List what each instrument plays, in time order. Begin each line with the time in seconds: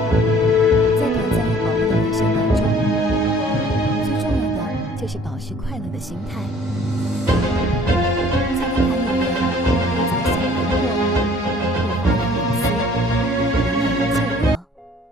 Already playing: cello section C#3, string section E3 A3 B3 B4, french horn section A3, violin section B4 E5
0.11 tuba A1, double bass section A1, cello section E4, french horn section A4, viola section B4, taiko
0.26 double bass section A1, viola section E4, taiko mid
0.41 double bass section A1, tuba A1, viola section A4, taiko mid
0.55 double bass section A1, viola section E4
0.70 tuba A1, double bass section A1, viola section B4, taiko
0.85 double bass section A1, viola section E4
1.00 cello section B3, french horn section G#4
1.15 double bass section A1, viola section E4, taiko mid
1.30 double bass section A1, tuba A1, cello section E4, french horn section A4, viola section B4, taiko
1.45 double bass section A1, viola section E4, taiko mid
1.60 tuba A1, double bass section A1, viola section A4
1.75 double bass section A1, viola section E4
1.90 tuba A1, double bass section A1, cello section A3, french horn section E4, viola section B4, taiko
2.19 double bass section A1, tuba A1, viola section A4
2.34 double bass section A1, viola section E4, taiko mid
2.48 tuba G#1, double bass section G#1, string section G#3 D#4 G#4 G#5, cello section G#3, french horn section D#4, viola section G#4, violin section D#5 G#5, taiko
2.59 timpani G#2
2.63 double bass section G#1, viola section C4, taiko mid
2.73 timpani G#2
2.80 tuba G#1, double bass section G#1, timpani G#2, viola section D#4, taiko mid
2.87 timpani G#2
2.95 double bass section G#1, viola section C4
3.02 timpani G#2
3.09 tuba G#1, double bass section G#1, timpani G#2, viola section G#4, taiko
3.17 timpani G#2
3.24 double bass section G#1, timpani G#2, viola section C4
3.32 timpani G#2
3.39 timpani G#2, cello section E3, french horn section C#4
3.47 timpani G#2
3.54 double bass section G#1, timpani G#2, viola section C4, taiko mid
3.61 timpani G#2
3.68 double bass section G#1, tuba G#1, timpani G#2, cello section G#3, french horn section D#4, viola section G#4, taiko
3.77 timpani G#2
3.84 double bass section G#1, timpani G#2, viola section C4, taiko mid
3.92 timpani G#2
3.98 double bass section G#1, tuba G#1, timpani G#2, viola section D#4
4.07 timpani G#2
4.13 double bass section G#1, timpani G#2, viola section C4
4.21 timpani G#2
4.28 tuba G#1, double bass section G#1, viola section G#4, taiko
4.36 timpani G#2
4.43 timpani G#2
4.50 timpani G#2
4.57 tuba G#1, double bass section G#1, timpani G#2, cello section D#3, french horn section C4, viola section D#4
4.66 timpani G#2
4.73 double bass section G#1, timpani G#2, viola section C4, taiko mid
4.81 timpani G#2
4.88 timpani G#2, cymbal swell
4.96 timpani G#2
5.04 timpani G#2
5.12 timpani G#2
5.18 timpani G#2
5.26 timpani G#2
5.33 timpani G#2
5.41 timpani G#2
5.48 timpani G#2
5.56 timpani G#2
5.64 timpani G#2
5.71 timpani G#2
5.79 timpani G#2
5.86 timpani G#2
5.94 timpani G#2
6.01 timpani G#2
6.07 timpani G#2
6.15 timpani G#2
6.23 timpani G#2
6.31 timpani G#2
6.39 timpani G#2
6.46 timpani G#2
6.53 timpani G#2
6.61 timpani G#2
6.69 timpani G#2
6.76 timpani G#2
6.83 timpani G#2
6.90 timpani G#2
6.98 timpani G#2
7.05 timpani G#2
7.13 timpani G#2
7.20 timpani G#2
7.27 tuba F1, timpani F2, double bass section F2, french horn section G#3, cello section G#3, string section C4 F4 G#4 F5, violin section G#4 C5 F5, viola section C5, concert bass drum, taiko, crash, sub drop
7.42 double bass section F2, viola section C5, violin section C5 F5
7.56 tuba F1, double bass section F2, violin section G#4 C5, viola section C5
7.72 taiko mid
7.87 tuba F1, double bass section F2, cello section F4, french horn section F4, viola section C5, violin section C5 F5, taiko
8.03 double bass section F2, viola section C5, violin section C5 F5, taiko rim
8.16 tuba F1, double bass section F2, violin section G#4 C5, viola section C5
8.31 double bass section F2, french horn section C#4, cello section C#4, viola section C5, violin section C5 C#5 F5, taiko
8.46 cello section C4, french horn section C4, violin section C5
8.61 double bass section F2, violin section G#4 C5, viola section C5, taiko rim
8.76 tuba F1, double bass section F2, viola section C5, violin section C5 F5, taiko
9.06 tuba F1, double bass section F2, french horn section C4, cello section C4, violin section G#4 C5, viola section C5
9.21 double bass section F2, viola section C5, violin section C5 F5
9.36 tuba F1, double bass section F2, violin section C5 F5, viola section C5
9.50 double bass section F2, violin section G#4 C5, viola section C5
9.65 tuba F1, double bass section F2, french horn section A#3, cello section A#3, violin section A#4 C5 F5, viola section C5, taiko
9.80 double bass section F2, violin section C5 F5, viola section C5
9.95 tuba F1, double bass section F2, violin section G#4 C5, viola section C5
10.11 taiko mid
10.24 tuba F1, double bass section F2, french horn section G#3, cello section G#3, violin section G#4 C5 F5, viola section C5, taiko
10.40 double bass section F2, violin section C5 F5, viola section C5
10.53 tuba F1, double bass section F2, violin section G#4 C5, viola section C5
10.69 double bass section F2, violin section C5 F5, viola section C5, taiko
11.00 double bass section F2, violin section G#4 C5, viola section C5
11.15 tuba F1, double bass section F2, violin section C5 F5, viola section C5, taiko
11.44 tuba F1, double bass section F2, violin section G#4 C5, viola section C5
11.60 double bass section F2, violin section C5 F5, viola section C5
11.74 tuba F1, double bass section F2, violin section C5 F5, viola section C5
11.88 double bass section F2, violin section G#4 C5, viola section C5
12.03 tuba A#1, double bass section A#1, cello section A#3, string section A#3 F4 C#5 F5, french horn section A#3, viola section A#4 C#5, violin section A#4 C#5 F5, taiko
12.19 double bass section A#1, viola section A#4 C#5, violin section C#5 F5
12.34 tuba A#1, double bass section A#1, violin section A#4 C#5, viola section A#4 C#5
12.50 taiko mid
12.63 tuba A#1, double bass section A#1, viola section A#4 C#5, violin section C#5 F5, taiko
12.79 double bass section A#1, viola section A#4 C#5, violin section C#5 F5
12.94 tuba A#1, double bass section A#1, violin section A#4 C#5, viola section A#4 C#5
13.08 double bass section A#1, viola section A#4 C#5, violin section C#5 F5, taiko
13.23 french horn section C#4, cello section C#4, violin section C#5
13.38 double bass section A#1, viola section A#4 C#5, violin section A#4 C#5
13.53 double bass section A#1, tuba A#1, viola section A#4 C#5, violin section C#5 F5, taiko
13.83 tuba A#1, double bass section A#1, viola section A#4 C#5, violin section A#4 C#5
13.98 double bass section A#1, viola section A#4 C#5, violin section C#5 F5
14.13 tuba A#1, double bass section A#1, viola section A#4 C#5, violin section C#5 F5
14.27 double bass section A#1, viola section A#4 C#5, violin section A#4 C#5
14.42 double bass section G#1, tuba G#1, string section C4 G#4 C5 D#5, french horn section D#4, cello section D#4, viola section C5, violin section D#5 G#5, taiko